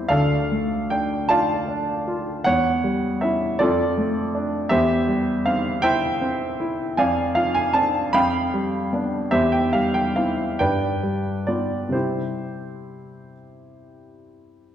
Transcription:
Already playing: E2 G3 C4 E4 G4 C5
0.09 D2 A4 D5 F5
0.51 A3
0.90 D4 G5
1.29 F4 D5 F5 A5
1.68 D4
2.08 F4
2.44 E2 C#5 F#5
2.84 G3
3.21 C#4 E4 E5
3.59 F2 F4 A4 D5
3.98 A3
4.35 D4
4.69 E2 G4 C5 E5
5.08 G3
5.46 C4 F5
5.82 E4 C5 E5 G5
6.21 C4
6.60 E4
6.97 F2 D5 F5 G#5
7.35 F3 F5
7.54 G#5
7.73 C4 D4 A5
8.13 F2 F5 G5 B5
8.54 G3
8.93 B3 D4
9.31 E2 G4 C5 E5
9.52 G5
9.73 G3 F5
9.94 G5
10.16 C4 E4 F5
10.59 G2 B4 D5 G5
11.03 G3
11.47 B3 F4 D5
11.89 C3 G3 C4 C5
11.94 E4 G4

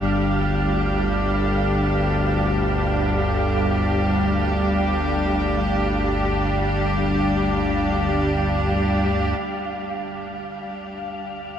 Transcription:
Already playing: G1 D2 G3 D4 G4 F5
9.41 G1 D2 F5

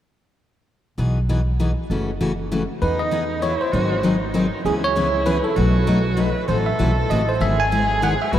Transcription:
0.98 B1 B2 E3 B3 D#4 G#4
1.29 B2 E3 B3 D#4 G#4
1.60 B2 E3 B3 D#4 G#4
1.90 F#1 C#3 E3 A3 C#4 F#4
2.21 C#3 E3 A3 C#4 F#4
2.52 C#3 E3 A3 C#4 F#4
2.81 E2 E3 B3 D#4 G#4 B4
2.99 D#5
3.11 E3 B3 D#4 G#4
3.41 E3 B3 D#4 E4 G#4 C#5
3.61 C5
3.71 G#1 D#3 F#3 C4 D#4 F#4 G#4
4.03 D#3 F#3 C4 D#4 G#4
4.34 D#3 F#3 C4 D#4 G#4
4.65 C#2 C#3 E3 B3 C#4 E4 G#4
4.84 C#5
4.96 C#3 E3 B3 C#4 G#4
5.26 C#3 E3 B3 C#4 G#4 B4
5.44 A4
5.56 B1 B2 F#3 A3 D#4 F#4
5.87 B2 F#3 A3 D#4 F#4
6.17 B2 F#3 A3 D#4 F#4 B4
6.48 A1 C3 E3 A3 E4 F#4 A4 C5
6.66 E5
6.79 B1 C3 E3 A3 E4 F#4
7.10 A1 C3 E3 A3 E4 F#4 D#5
7.29 C5
7.40 G#1 D#3 G#3 B3 E4 G#4 E5
7.60 G#5
7.72 D#3 G#3 B3 E4 G#4
8.02 D#3 G#3 B3 E4 G#4 F#5
8.22 E5
8.31 B1 B2 F#3 A3 D#4 F#4 B4

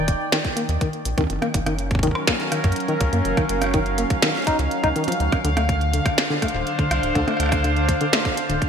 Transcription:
Already playing: D#1 D#3 D5 G5
0.08 kick, closed hi-hat
0.32 D#3, snare, closed hi-hat
0.45 kick, closed hi-hat
0.57 A#3, closed hi-hat
0.69 D#2, closed hi-hat
0.81 D#3, kick, closed hi-hat
0.93 closed hi-hat
1.05 A#1, closed hi-hat, shaker
1.18 D#2 D#3, kick, closed hi-hat, percussion blips
1.21 percussion blips
1.24 percussion blips
1.27 F#1, closed hi-hat, percussion blips
1.30 F#3, percussion blips
1.33 C#4, percussion blips
1.36 percussion blips
1.39 A#3, cross-stick, closed hi-hat, percussion blips
1.42 percussion blips
1.48 A#4
1.54 F#1, kick, closed hi-hat
1.66 D#3, cross-stick, closed hi-hat, percussion blips
1.78 F5, closed hi-hat
1.91 kick, closed hi-hat
1.95 kick
1.99 D#3, kick
2.03 kick, closed hi-hat
2.07 kick
2.11 kick, cross-stick
2.27 A#3, kick, snare, closed hi-hat
2.40 closed hi-hat
2.52 D#3, cross-stick, closed hi-hat
2.64 F#2, kick, closed hi-hat
2.72 closed hi-hat
2.76 closed hi-hat
2.80 closed hi-hat
2.88 D#3, closed hi-hat
3.01 C#2, kick, closed hi-hat
3.13 F#2 A#3, closed hi-hat
3.25 F#1, closed hi-hat
3.37 D#3, kick, cross-stick, closed hi-hat, percussion blips
3.49 F#1, closed hi-hat
3.62 cross-stick, closed hi-hat, percussion blips, shaker
3.64 cross-stick
3.66 cross-stick
3.69 cross-stick
3.71 D#3, kick, cross-stick, closed hi-hat
3.86 closed hi-hat
3.98 A#3, closed hi-hat
4.10 kick, closed hi-hat
4.22 D#3, snare, closed hi-hat
4.35 closed hi-hat
4.37 closed hi-hat
4.40 closed hi-hat
4.42 closed hi-hat
4.44 D#4, closed hi-hat
4.47 kick, closed hi-hat
4.59 C#2, closed hi-hat
4.71 closed hi-hat
4.83 C#2 D#4, kick, closed hi-hat
4.96 D#3, closed hi-hat, shaker
5.04 closed hi-hat
5.08 F3, closed hi-hat, percussion blips
5.12 closed hi-hat
5.20 D2 D3, closed hi-hat
5.32 kick, cross-stick, closed hi-hat, percussion blips
5.45 D2 D3 D4, closed hi-hat
5.57 A3, cross-stick, closed hi-hat, percussion blips
5.69 kick, closed hi-hat
5.81 C5, closed hi-hat
5.93 D3, closed hi-hat
6.06 kick, cross-stick, closed hi-hat
6.18 snare, closed hi-hat
6.30 D3
6.42 A3, kick, cross-stick, closed hi-hat
6.48 closed hi-hat
6.54 D1
6.67 closed hi-hat
6.79 D3, kick, closed hi-hat
6.91 C2, cross-stick, closed hi-hat
7.03 D1, closed hi-hat
7.15 D2 D3, kick, closed hi-hat
7.28 A3, cross-stick, closed hi-hat, percussion blips
7.31 cross-stick
7.34 cross-stick
7.37 D2, cross-stick
7.40 cross-stick, closed hi-hat
7.43 cross-stick
7.46 cross-stick
7.49 kick, cross-stick
7.52 cross-stick, closed hi-hat, percussion blips, shaker
7.64 D3, closed hi-hat
7.77 closed hi-hat
7.89 kick, closed hi-hat
8.01 D3, closed hi-hat
8.13 A3, snare, closed hi-hat
8.25 kick, closed hi-hat
8.37 closed hi-hat
8.49 D1 D3, closed hi-hat
8.62 kick, closed hi-hat

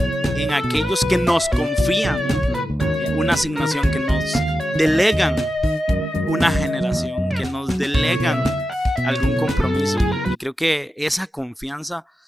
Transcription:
Already playing: C#3 F#3 B3 E4 C#5
0.00 G#4
0.12 muted fingered electric bass stroke, closed hi-hat
0.24 B1, snare, closed hi-hat, high conga
0.38 closed hi-hat
0.49 A4, closed hi-hat
0.64 B2, closed hi-hat
0.75 A1 B4, closed hi-hat, muted conga
0.89 closed hi-hat
1.01 B1, closed hi-hat, muted conga, high conga
1.15 closed hi-hat
1.27 E5, snare, closed hi-hat, high conga
1.52 B2 D5, kick, open hi-hat, muted conga
1.66 closed hi-hat
1.78 B1 C#3 F#3 B3 E4 F#4, kick, closed hi-hat
2.03 B1 C#3 F#3 B3 E4 A4, closed hi-hat
2.17 C#5, muted fingered electric bass stroke, closed hi-hat
2.23 C#5
2.29 B1, snare, closed hi-hat, high conga
2.43 kick, closed hi-hat
2.54 B4, closed hi-hat
2.70 D2
2.80 D#2 D#3 G#3 C#4 F#4 A#4 C#5, closed hi-hat, muted conga, high conga, low conga
2.94 closed hi-hat
3.06 D#2, closed hi-hat, muted conga
3.32 B4, snare, closed hi-hat, high conga
3.46 closed hi-hat
3.56 D#3 A#4, closed hi-hat, muted conga
3.71 B4, snare, closed hi-hat
3.82 D#2 D#3 G#3 C#4 F#4 G#4 C#5, kick, closed hi-hat, muted conga
3.99 muted fingered electric bass stroke
4.08 D#2 D#3 G#3 C#4 F#4 G#4 D#5, kick, closed hi-hat
4.22 muted fingered electric bass stroke, closed hi-hat
4.34 D#2 F5, snare, closed hi-hat, high conga
4.49 closed hi-hat
4.60 C#5, closed hi-hat
4.74 D#3, closed hi-hat
4.85 C#2 D#5, closed hi-hat, muted conga
5.00 closed hi-hat
5.12 D#2, closed hi-hat, muted conga, high conga
5.26 closed hi-hat
5.37 snare, closed hi-hat, high conga
5.63 D#3, kick, open hi-hat, muted conga
5.77 closed hi-hat
5.88 F#2 D#3 G#3 C#4 F#4 A#4, kick, closed hi-hat, muted conga
6.03 muted fingered electric bass stroke
6.14 F#2 D#3 G#3 C#4 F#4 A#4, closed hi-hat
6.28 muted fingered electric bass stroke, closed hi-hat
6.40 F#2, snare, closed hi-hat, high conga
6.54 kick, closed hi-hat
6.66 closed hi-hat
6.80 F#3
6.92 E2, high tom, muted conga, high conga
7.05 high tom
7.17 F#2 D#5, muted conga
7.31 mid tom
7.43 F#5, snare, high conga
7.68 F#3, snare, muted conga, low conga
7.83 snare
7.93 B2 C#3 F#3 B3 E4 A4 C#5, kick, crash, muted conga
8.08 closed hi-hat
8.20 B2, closed hi-hat, muted conga
8.33 E5, closed hi-hat
8.45 snare, closed hi-hat, high conga
8.60 closed hi-hat
8.70 F#5, open hi-hat
8.85 kick, snare, closed hi-hat
8.96 B2 E5, closed hi-hat
9.10 C#5, closed hi-hat
9.22 B2 C#3 F#3 B3 E4 A4, kick, closed hi-hat, high conga
9.36 closed hi-hat
9.48 B4, snare, closed hi-hat, high conga
9.60 F#2 A4
9.74 G2, closed hi-hat
9.88 closed hi-hat
9.97 F#2 C#3 F#3 B3 E4 G#4, kick, closed hi-hat
10.11 A#4
10.25 F#3 B4, closed hi-hat, muted conga, low conga

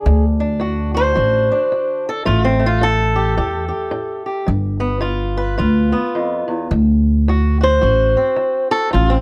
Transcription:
Already playing: D3 G#4
0.06 D2
0.40 D4
0.60 D2 F#4
0.94 F#4 C5
1.15 A1 D2 F#4
1.52 D4
1.72 D2
2.09 A4
2.25 A1 A2 A3 F4
2.45 C4
2.59 A3
2.66 F4
2.81 A2 A4
3.16 G4
3.37 E2 A2 G4
3.68 G4
3.91 A2
4.26 G4
4.47 G1 G2
4.80 B3
5.01 G2 F4
5.37 B4
5.58 D2 G2 F4
5.92 B3
6.15 F2
6.48 E2
6.71 D2
7.28 D2 F#4
7.61 F#4 C5
7.81 A1 D2 F#4
8.17 C4
8.36 D2
8.71 F#4 A4
8.91 A1 A2 F4
9.10 C4

